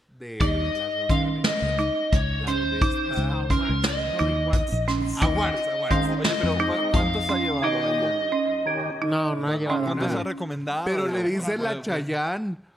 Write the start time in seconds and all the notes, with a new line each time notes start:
0.41 D#2 D#4 D#5, kick, closed hi-hat
0.75 closed hi-hat
1.09 D#3 C#4 F5, kick, closed hi-hat
1.44 D#5, snare, closed hi-hat
1.62 C#2
1.78 D#4, closed hi-hat
2.12 C#2 C#5, kick, closed hi-hat
2.47 C#4 C5, closed hi-hat
2.66 D#2
2.81 D#4, kick, closed hi-hat
3.16 C#2, closed hi-hat
3.50 C#4 A#4, kick, closed hi-hat
3.69 C#2
3.84 D#5, snare, closed hi-hat
4.18 D#2 D#4, closed hi-hat
4.53 kick, closed hi-hat
4.72 A#1
4.88 C#4, snare, closed hi-hat
5.21 D#2 D#4 D#5, kick, closed hi-hat
5.56 closed hi-hat
5.89 D#3 G#3 C4 C#4 D#4 F5, kick, closed hi-hat
6.24 D#5, snare, closed hi-hat
6.43 F2
6.59 G#3 C4 D#4, closed hi-hat
6.93 F2 F5, kick, closed hi-hat
7.28 C#4, closed hi-hat
7.47 D#2
7.62 D#3 C#4 D#4 G4 D#5
8.32 C#4
8.66 D#3 C#4 G4
9.02 D#4
9.70 C#4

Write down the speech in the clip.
de las reuniones, la bebé Es está awards, no rewards. awards, awards. Oye, pero ¿cu- ¿cuántos ha llevado ahí al...? al- al- No, no ha llevado ¿Cuántos nada. ha recomendado? Pero le dice la Chayán